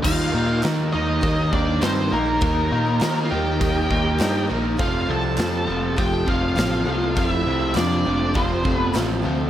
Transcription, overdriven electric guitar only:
0.03 D#3 A#3 D#4
0.32 D#3 A#3 D#4
0.63 D#3 A#3 D#4
0.93 D#3 A#3 D#4
1.22 D#3 A#3 D#4
1.52 D#3 A#3 D#4
1.81 D#3 A#3 D#4
2.12 D#3 A#3 D#4
2.42 D#3 A#3 D#4
2.71 D#3 A#3 D#4
3.02 D#3 A#3 D#4
3.31 D#3 A#3 D#4
3.61 D#3 A#3 D#4
3.91 D#3 A#3 D#4
4.20 D#3 A#3 D#4
4.50 D#3 A#3 D#4
4.79 F2 C3 F3
5.09 F2 C3 F3
5.38 F2 C3 F3
5.67 F2 C3 F3
5.96 F2 C3 F3
6.26 F2 C3 F3
6.56 F2 C3 F3
6.85 F2 C3 F3
7.15 F2 C3 F3
7.46 F2 C3 F3
7.75 F2 C3 F3
8.05 F2 C3 F3
8.34 F2 C3 F3
8.64 F2 C3 F3
8.94 F2 C3 F3
9.24 F2 C3 F3

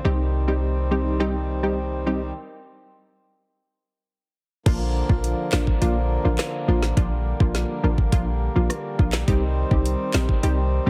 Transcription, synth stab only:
0.04 G3 C4 D#4 G4
0.48 G3 C4 D#4 G4
0.91 G3 C4 D#4 G4
1.20 G3 C4 D#4 G4
1.63 G3 C4 D#4 G4
2.06 G3 C4 D#4 G4
4.66 F3 A#3 D4 F4
5.09 F3 A#3 D4 F4
5.52 F3 A#3 D4 F4
5.81 F3 A#3 D4 F4
6.25 F3 A#3 D4 F4
6.68 F3 A#3 D4 F4
6.97 F3 A#3 D4 F4
7.40 F3 A#3 D4 F4
7.83 F3 A#3 D4 F4
8.12 F3 A#3 D4 F4
8.55 F3 A#3 D4 F4
8.99 F3 A#3 D4 F4
9.28 G3 C4 D#4 G4
9.71 G3 C4 D#4 G4
10.14 G3 C4 D#4 G4
10.43 G3 C4 D#4 G4
10.86 G3

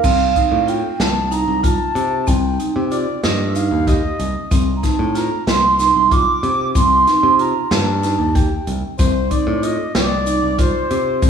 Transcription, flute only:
Already playing: F5
0.69 G5
1.01 A5
1.33 A#5
1.64 A5
2.28 G5
4.76 A#5
4.84 A5
5.17 A#5
5.48 C6
6.12 D6
6.75 C6
7.40 A#5
7.71 A5
8.36 G5

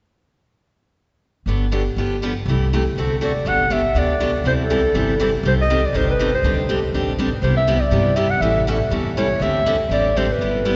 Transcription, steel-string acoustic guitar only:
1.47 D3 F#3 B3 D4 G4
1.72 D3 F#3 B3 D4 G4
1.98 D3 F3 B3 D4 G4
2.22 D3 F3 B3 D4 G4
2.48 C3 E3 A3 E4 G4
2.73 C3 E3 A3 E4 G4
2.98 D3 A3 C4 F#4 A4
3.21 D3 A3 C4 F#4 A4
3.46 D3 F#3 B3 D4 G4
3.70 D3 F#3 B3 D4 G4
3.95 D3 F#3 B3 D4 G4
4.20 D3 F#3 B3 D4 G4
4.45 C3 E3 G3 C4 E4 A4
4.70 C3 E3 G3 C4 E4 A4
4.95 C3 E3 G3 C4 E4 A4
5.20 C3 E3 G3 C4 E4 A4
5.45 C3 D#3 G3 C4 G4 A4
5.70 C3 D#3 G3 C4 G4 A4
5.94 C3 D#3 G3 C4 G4 A4
6.19 C3 D#3 G3 C4 G4 A4
6.44 D3 G3 C4 D4 G4
6.69 D3 G3 C4 D4 G4
6.94 D3 G3 C4 D4 G4
7.18 D3 G3 C4 D4 G4
7.43 C3 G3 B3 E4 G4
7.67 C3 G3 B3 E4 G4
7.91 C3 G3 B3 E4 G4
8.16 C3 G3 B3 E4 G4
8.42 E3 G3 C#4 E4 A4
8.67 E3 G3 C#4 E4 A4
8.91 E3 G3 C#4 E4 A4
9.17 E3 G3 C#4 E4 A4
9.42 D3 G3 C4 D4 G4
9.66 D3 G3 C4 D4 G4
9.91 D3 G3 C4 D4 G4
10.16 D3 G3 C4 D4 G4
10.41 G3 B3 E4 G4
10.65 G3 B3 E4 G4

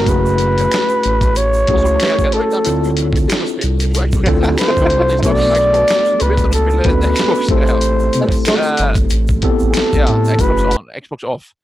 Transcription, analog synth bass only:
0.07 F#1
1.06 A1
1.70 C#2
2.67 D2
3.64 C2
4.28 D2
4.78 D2
4.93 C2
5.24 B1
6.21 C#2
6.86 D2
7.50 A1
8.80 G1
9.12 A1
9.44 A1
9.62 A1
9.76 A1
9.94 A1
10.09 A2
10.40 F#1

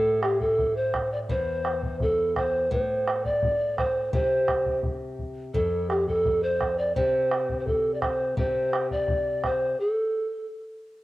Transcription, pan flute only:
Already playing: A4
0.23 G4
0.41 A4
0.76 C5
1.13 D5
1.31 C5
2.02 A4
2.38 C5
2.73 C5
3.25 D5
3.78 C5
4.13 C5
5.54 A4
5.90 G4
6.08 A4
6.43 C5
6.78 D5
6.95 C5
7.60 C5
7.67 A4
7.94 D5
8.02 C5
8.38 C5
8.92 D5
9.45 C5
9.80 A4

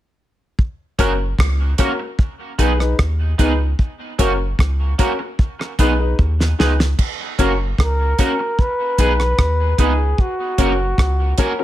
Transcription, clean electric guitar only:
0.99 A#3 C#4 F#4 A#4
1.78 A#3 C#4 F#4 A#4
1.99 muted clean electric guitar stroke
2.59 B3 D#4 G#4 B4
3.38 B3 D#4 G#4 B4
4.19 A#3 C#4 F#4 A#4
4.99 A#3 C#4 F#4 A#4
5.19 muted clean electric guitar stroke
5.59 muted clean electric guitar stroke
5.79 B3 D#4 G#4 B4
6.59 B3 D#4 G#4 B4
7.39 A#3 C#4 F#4 A#4
8.19 A#3 C#4 F#4 A#4
8.39 muted clean electric guitar stroke
8.99 B3 D#4 G#4 B4
9.79 B3 D#4 G#4 B4
10.59 A#3 C#4 F#4 A#4
11.39 A#3 C#4 F#4 A#4
11.59 muted clean electric guitar stroke

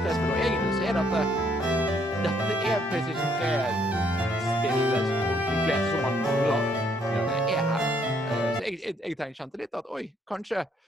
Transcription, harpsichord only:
0.09 E2 A3 C4 E4
0.35 D2
0.61 C2
0.86 C2
1.11 C2
1.36 D2
1.62 E2 C4 G4
1.88 F2
2.13 G2
2.39 A2
2.66 A#2
2.91 C3
3.17 D3 D4 A#4
3.42 A#2
3.68 G2
3.95 F2
4.20 A2
4.45 A#2
4.70 C3 C4 E4 G4
4.96 A2
5.22 F2
5.47 E2
5.74 G2
5.98 A#2
6.24 C#3 A3 E4 G4
6.50 A#2
6.75 A2
7.01 A#2
7.28 C#3
7.55 E3
7.79 D3 A3 D4 A4
8.06 C3
8.32 A#2

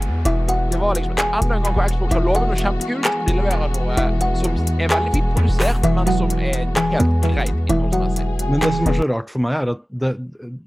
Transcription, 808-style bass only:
0.08 E2
0.25 E1
1.42 E1
1.77 E1
2.11 E1
3.28 E1
3.97 E1
4.56 E2
5.14 E1
5.37 E2
5.49 E1
5.83 E1
7.00 E2
7.35 F#1
7.52 E2
7.70 E1
8.86 E1

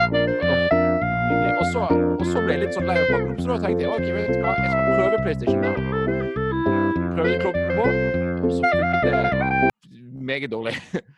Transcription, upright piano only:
0.11 D4 F4 A#4
0.71 D4 F4 A#4
1.29 D4 F4 A#4
1.45 D5
1.61 F5
1.89 D4 F4 A#4 A#5
2.49 C4 F4 A4
3.09 C4 F4 A4
3.67 C4 F4 A4
4.28 C4 F4 A4
4.87 C4 E4 G4
5.47 C4 E4 G4
6.06 C4 E4 G4
6.65 C4 E4 G4
7.23 C4 F4 A4
7.83 C4 F4 A4
8.43 C4 F4 A4
9.03 C4 F4 A4
9.62 C4 E4 G4

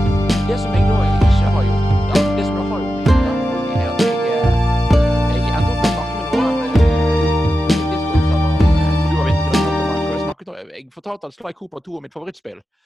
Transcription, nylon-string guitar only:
2.16 D4 D5
3.08 C4 C5
4.01 A#3 A#4
4.93 D4 D5
6.33 C4 C5
6.79 A#3 A#4
9.55 G3 G4

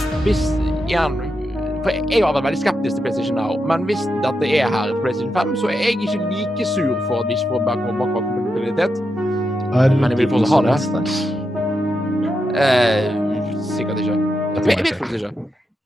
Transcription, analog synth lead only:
0.12 D#4
0.83 F#4
1.54 D#4
2.26 C#4
3.93 G#4
4.64 A#4
5.35 B4
6.07 D#5
7.74 F#4
8.45 A#4
9.16 F#4
9.88 D#4
11.54 D#4
12.26 F#4
12.97 D#4
13.69 D#4

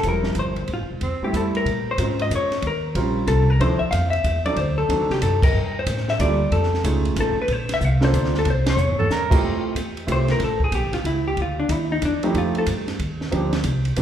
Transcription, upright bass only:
0.03 E1
0.36 G1
0.68 A1
0.80 F1
0.90 E1
1.01 E2
1.22 muted upright bass stroke
1.33 F2
1.65 A#2
1.98 G#2
2.30 F2
2.62 D#2
2.95 A#1
3.27 C2
3.60 D2
3.80 muted upright bass stroke
3.92 F2
4.24 E2
4.57 D2
4.89 D#2
5.00 D2
5.10 C2
5.22 F#2
5.54 G2
5.87 A2
6.19 D2
6.51 F2
6.84 C#2
7.16 A1
7.37 muted upright bass stroke
7.48 A#1
7.81 C2
8.13 D2
8.46 C2
8.77 E2
9.10 G2
9.43 F2
9.75 E2
10.08 C2
10.39 A1
10.72 A#1
10.83 A1
10.94 G1
11.04 C#2
11.37 D2
11.69 D#2
12.02 E2
12.34 F2
12.67 G2
13.00 D#2
13.32 D2
13.64 C2
13.97 A#1

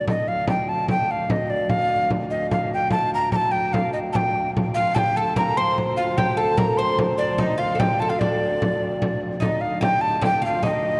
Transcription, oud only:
4.76 F4
4.96 G4
5.17 A4
5.36 A#4
5.57 C5
5.98 F4
6.18 G4
6.37 A4
6.57 A#4
6.79 C5
7.19 D4
7.38 D#4
7.58 F4
7.75 A4
7.80 G4
8.02 A4
8.10 F4
8.21 D4
9.40 D#4
9.81 G4
10.21 G4
10.42 F4
10.63 D#4

